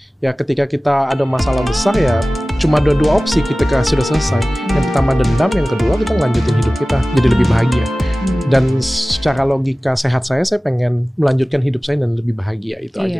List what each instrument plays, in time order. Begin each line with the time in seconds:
1.12 clean electric guitar A4
1.39 analog synth bass F1, analog polysynth A3 C4 F4 A4, clean electric guitar F4, kick, closed hi-hat
1.53 closed hi-hat
1.67 analog synth bass F1, analog polysynth A3 C4 F4 A4, clean electric guitar A4, closed hi-hat
1.81 closed hi-hat
1.94 analog synth bass F1, analog polysynth A3 C4 F4 A4, snare, closed hi-hat
2.08 analog synth bass F2, closed hi-hat
2.22 analog synth bass F1, analog polysynth A3 C4 F4 A4, closed hi-hat
2.35 closed hi-hat
2.49 analog synth bass F1, analog polysynth A3 C4 F4 A4, clean electric guitar A4, kick, closed hi-hat
2.63 closed hi-hat
2.77 analog synth bass F1, analog polysynth A3 C4 F4 A4, clean electric guitar C5, kick, closed hi-hat
2.90 analog synth bass F1, closed hi-hat
3.04 analog synth bass F1, analog polysynth A3 C4 F4 A4, snare, closed hi-hat
3.18 closed hi-hat
3.32 analog synth bass F1, analog polysynth A3 C4 F4 A4, clean electric guitar A#4, closed hi-hat
3.45 closed hi-hat
3.59 analog synth bass G1, analog polysynth A#3 D4 G4 A#4, kick, closed hi-hat
3.73 closed hi-hat
3.87 analog synth bass G1, analog polysynth A#3 D4 G4 A#4, clean electric guitar A4, closed hi-hat
4.01 closed hi-hat
4.14 analog synth bass G1, analog polysynth A#3 D4 G4 A#4, clean electric guitar G4, snare, closed hi-hat
4.28 analog synth bass G2, closed hi-hat
4.42 analog synth bass G1, analog polysynth A#3 D4 G4 A4, clean electric guitar A4, closed hi-hat
4.55 closed hi-hat
4.69 analog synth bass G1, analog polysynth A#3 D4 G4 A#4, clean electric guitar G4, closed hi-hat
4.83 closed hi-hat
4.97 analog synth bass G1, analog polysynth A#3 D4 G4 A#4, kick, closed hi-hat
5.11 analog synth bass G1, closed hi-hat
5.24 analog synth bass G1, analog polysynth A#3 D4 G4 A#4, snare, closed hi-hat
5.38 closed hi-hat
5.52 analog synth bass G1, analog polysynth A#3 D4 G4 A4, clean electric guitar A#4, closed hi-hat
5.66 closed hi-hat
5.79 analog synth bass D2, analog polysynth A3 D4 F4 A4, clean electric guitar F4, kick, closed hi-hat
5.93 closed hi-hat
6.07 analog synth bass D2, analog polysynth A3 D4 F4 A4, clean electric guitar A4, closed hi-hat
6.21 closed hi-hat
6.34 analog synth bass D2, analog polysynth A3 D4 F4 A4, snare, closed hi-hat
6.48 analog synth bass D3, closed hi-hat
6.62 analog synth bass D2, analog polysynth A3 D4 F4 A4, closed hi-hat
6.76 closed hi-hat
6.89 analog synth bass D2, analog polysynth A3 D4 F4 A4, clean electric guitar A4, kick, closed hi-hat
7.03 closed hi-hat
7.17 analog synth bass D2, analog polysynth A3 D4 F4 A4, clean electric guitar C5, kick, closed hi-hat
7.31 analog synth bass D2, clean electric guitar A#4, closed hi-hat
7.44 analog synth bass D2, analog polysynth A3 D4 F4 A4, snare, closed hi-hat
7.59 closed hi-hat
7.72 analog synth bass D2, analog polysynth A3 D4 F4 A4, clean electric guitar C5, closed hi-hat
7.86 closed hi-hat
8.00 analog synth bass A1, analog polysynth A3 C4 E4 A4, kick, closed hi-hat
8.14 closed hi-hat
8.27 analog synth bass A1, analog polysynth A3 C4 E4 A4, closed hi-hat
8.41 closed hi-hat
8.55 analog synth bass A1, analog polysynth A3 C4 E4 A4, snare, closed hi-hat
8.69 analog synth bass A2, closed hi-hat
8.82 analog synth bass A1, analog polysynth A3 C4 E4 A4, closed hi-hat
8.96 closed hi-hat
9.10 analog synth bass A1, analog polysynth A3 C4 E4 C5, kick, closed hi-hat
9.23 closed hi-hat
9.37 analog synth bass A1, analog polysynth A3 C4 E4 A4, kick, closed hi-hat
9.51 analog synth bass A1, closed hi-hat
9.65 analog synth bass A1, analog polysynth A3 C4 E4 A4, snare, closed hi-hat
9.79 closed hi-hat
9.92 analog synth bass A1, analog polysynth A3 C4 E4 C5, closed hi-hat
10.06 closed hi-hat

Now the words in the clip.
Ya ketika kita ada masalah besar ya cuma ada dua opsi ketika sudah selesai. Yang Hmm. pertama dendam, yang kedua kita ngelanjutin hidup kita jadi lebih Hmm. bahagia. Hmm. Dan secara logika sehat saya, saya pengen melanjutkan hidup saya dan lebih bahagia itu Iya.